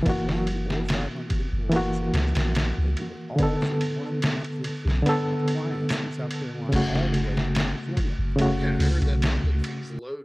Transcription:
<<
  \new Staff \with { instrumentName = "Reed electric piano" } { \time 4/4 \key fis \minor \tempo 4 = 72 <e ais fis'>2 <e ais fis'>2 | <d b a'>2 <d b a'>2 | <cis a fis'>2 <cis a fis'>2 | }
  \new Staff \with { instrumentName = "808-style bass" } { \clef bass \time 4/4 \key fis \minor fis,,4~ fis,,16 r8 fis,,8. cis,16 ais,,8 cis,16 r8 | r4. r16 b,,16 r2 | fis,,4~ fis,,16 r8 fis,,8. cis,16 b,,8 cis,16 r8 | }
  \new DrumStaff \with { instrumentName = "Drums" } \drummode { \time 4/4 <bd cymr>16 sn16 cymr16 sn16 <cymr sn>8 <bd cymr>8 cymr8 <cymr sn>16 <cymr sn>16 <cymr sn>8 cymr8 | <bd cymr>16 sn16 cymr8 <cymr sn>16 cymr16 cymr16 sn16 cymr8 cymr8 <cymr sn>8 cymr8 | <cymc bd cymr>16 sn16 cymr16 sn16 <cymr sn>8 <bd cymr>8 cymr8 hho16 cymr16 <cymr sn>8 cymr8 | }
>>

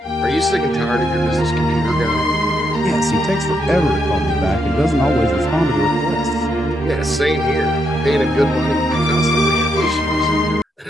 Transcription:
<<
  \new Staff \with { instrumentName = "Violin section" } { \time 4/4 \key ees \major \tempo 4 = 68 g''8. aes''8. bes''8 c'''4 bes''4 | aes''8. g''16 f''4 bes''4. r8 | g''8. aes''8. bes''8 d'''4 c'''4 | }
  \new Staff \with { instrumentName = "Violin section" } { \time 4/4 \key ees \major g''8. aes''8. bes''8 c'''4 bes''4 | aes''8. g''16 f''4 bes''4. r8 | g''8. aes''8. bes''8 d'''4 c'''4 | }
  \new Staff \with { instrumentName = "Viola section" } { \time 4/4 \key ees \major << { g'4 f'4 ees'4 g'4~ | g'4 f'2 f'8 g'8~ | g'4 ees'4 f'8 g'8 ees'4 | } \\ { bes4 c'8 bes8 g8 aes8 bes8 g8 | aes4 bes8 c'8 d'8 bes4. | bes4 c'4 bes4 g8 aes8 | } >> }
  \new Staff \with { instrumentName = "Cello section" } { \clef bass \time 4/4 \key ees \major ees1 | d1 | ees1 | }
  \new Staff \with { instrumentName = "Double bass section" } { \clef bass \time 4/4 \key ees \major ees,1 | d,1 | ees,1 | }
>>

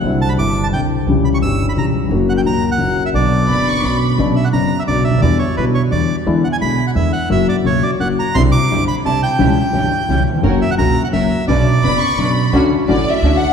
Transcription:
<<
  \new Staff \with { instrumentName = "Violin section" } { \time 3/4 \key b \minor \tempo 4 = 173 r2. | r2. | r2. | r4 b''8 cis'''8 b''4 |
r2. | r2. | r2. | r2. |
r2. | r2. | r2. | r4 b''8 cis'''8 b''4 |
\key d \major r4 \tuplet 3/2 { d''4 e''8~ } e''8 fis''8 | }
  \new Staff \with { instrumentName = "Bandoneon" } { \time 3/4 \key b \minor r8 a''16 b''16 d'''8. a''16 g''8 r8 | r8 b''16 cis'''16 e'''8. b''16 ais''8 r8 | r8 fis''16 g''16 ais''8. fis''4 e''16 | d''2~ d''8 r8 |
r8 e''16 fis''16 ais''8. e''16 d''8 e''8 | d''8 cis''8 b'8 cis''8 d''8. r16 | r8 fis''16 gis''16 b''8. fis''16 e''8 fis''8 | e''8 d''8 cis''8 d''8 fis''8 ais''8 |
c'''8 d'''4 b''8 a''8 g''8~ | g''2~ g''8 r8 | r8 e''16 fis''16 ais''8. fis''16 e''4 | d''2~ d''8 r8 |
\key d \major r2. | }
  \new Staff \with { instrumentName = "String section" } { \time 3/4 \key b \minor r2. | r2. | r2. | r2. |
r2. | r2. | r2. | r2. |
<c' d' e'>8 r8 <c' d' e'>8 r8 <c' d' e'>8 r8 | <cis' e' g'>8 r8 <cis' e' g'>8 r8 <cis' e' g'>8 r8 | <cis' fis' ais'>8 r8 <cis' fis' ais'>8 r8 <cis' fis' ais'>8 r8 | <cis' d' b'>8 r8 <cis' d' b'>8 r8 <cis' d' b'>8 r8 |
\key d \major <cis' d' fis'>8 r8 <cis' d' fis'>8 r8 <cis' d' fis'>8 r8 | }
  \new Staff \with { instrumentName = "Grand piano" } { \clef bass \time 3/4 \key b \minor <c, c d g c' e'>4 <g,, g, d g c' e'>4 <c, c d g c' e'>4 | <cis, cis e g cis' g'>4 <g,, g, e g cis' g'>4 <cis, cis e g cis' g'>4 | <fis, cis fis ais fis'>4 <cis, cis fis ais fis'>4 <fis, cis fis ais fis'>4 | <b,, b, d fis b d'>4 <fis,, fis, d fis b d'>4 <b,, b, fis b cis' d'>4 |
<b,, b, cis fis b d'>8 r8 <fis,, fis, cis fis b d'>8 r8 <b,, b, cis fis b d'>8 r32 cis,32 d,32 dis,32 | <e, d e g b e'>8 r8 <b,, b, d g b e'>8 r8 <e, d e g b e'>8 r8 | <e, d e gis b e'>8 r8 <b,, b, d gis b e'>8 r8 <e, d e gis b e'>8 r8 | <fis, cis fis ais fis'>8 r8 <cis, cis fis ais fis'>8 r8 <fis, cis fis ais fis'>8 r8 |
<c, c d g c' e'>8 r8 <g,, g, d g c' e'>8 r8 <c, c d g c' e'>8 r8 | <cis, cis e g cis' g'>8 r8 <g,, g, e g cis' g'>8 r8 <cis, cis e g cis' g'>8 r32 dis,32 e,32 eis,32 | <fis, cis fis ais fis'>8 r8 <cis, cis fis ais fis'>8 r8 <fis, cis fis ais fis'>8 r8 | <b,, b, cis fis b d'>8 r8 <fis,, fis, cis fis b d'>8 r8 <b,, b, cis fis b d'>8 r8 |
\key d \major <d, d a cis' fis'>8 r8 <a,, a, d a cis' fis'>8 r8 <d, d a cis' fis'>8 r8 | }
  \new Staff \with { instrumentName = "Upright bass" } { \clef bass \time 3/4 \key b \minor c,4 g,,4 c,4 | cis,4 g,,4 cis,4 | fis,,4 cis,4 fis,,4 | b,,4 fis,,4 b,,4 |
b,,16. r8 r32 fis,,16. r8 r32 b,,16. r16 cis,32 d,32 dis,32 | e,16. r8 r32 b,,16. r8 r32 e,16. r8 r32 | e,16. r8 r32 b,,16. r8 r32 e,16. r8 r32 | fis,,16. r8 r32 cis,16. r8 r32 fis,,16. r8 r32 |
c,16. r8 r32 g,,16. r8 r32 c,16. r8 r32 | cis,16. r8 r32 g,,16. r8 r32 cis,16. r8 r32 | fis,,16. r8 r32 cis,16. r8 r32 fis,,16. r8 r32 | b,,16. r8 r32 fis,,16. r8 r32 b,,16. r8 r32 |
\key d \major d,16. r8 r32 a,,16. r8 r32 d,16. r8 r32 | }
>>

